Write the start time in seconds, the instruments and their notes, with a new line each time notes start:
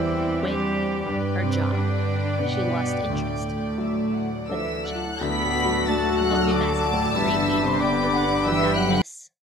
Already playing: grand piano E2 G3, double bass section E2, cello section E3, viola section C4, cello E4, violin section D5 G5
0.43 cello section G3, grand piano D4 C5, cello G4
1.06 grand piano G2, double bass section G2, viola section B4, violin section D5 G5
1.39 cello section C3, cello C4
1.72 cello section D3, grand piano G3, cello D4
2.40 cello section B2, cello B3, grand piano D4 B4
3.09 grand piano D2, double bass section D2, cello section A2, cello A3, viola section A3
3.78 grand piano F#3, violin section E5
4.14 violin section F#5
4.48 cello section E3, grand piano D4 A4, flute section E5, violin section E6
4.85 cello section F#3, flute section F#5, violin section A5 F#6
5.20 grand piano D2, double bass section D2, viola section A3 F#4, french horn section A3 F#4, cello section B3, clarinet F#4, cor anglais A4, violin section D5 B6, flute section B5
5.44 grand piano A2
5.65 grand piano F#3
5.87 cello section A3, grand piano D4, violin section F#5 A6, flute section A5
6.09 grand piano A4
6.19 cello section F#3, flute section F#5, violin section F#6
6.30 grand piano D4
6.51 cello section D3, grand piano A4, flute section D5, violin section A5 D6
6.73 grand piano F#3
6.93 grand piano A2
7.15 double bass section G1, grand piano G2, cello section E3, french horn section B3 D4, viola section B3 D4, clarinet G4, cor anglais B4, flute section E5, violin section E6
7.37 grand piano D3
7.60 cello section C3, grand piano G3
7.64 flute section C5, violin section C6
7.80 cello section D3, grand piano D4, flute section D5, violin section G5 D6
8.03 grand piano B4
8.12 violin section F#5
8.25 grand piano D4
8.44 cello section E3, grand piano B4, flute section E5, violin section G5 E6
8.66 grand piano G3
8.76 cello section F#3, flute section F#5, violin section F#6
8.88 grand piano D3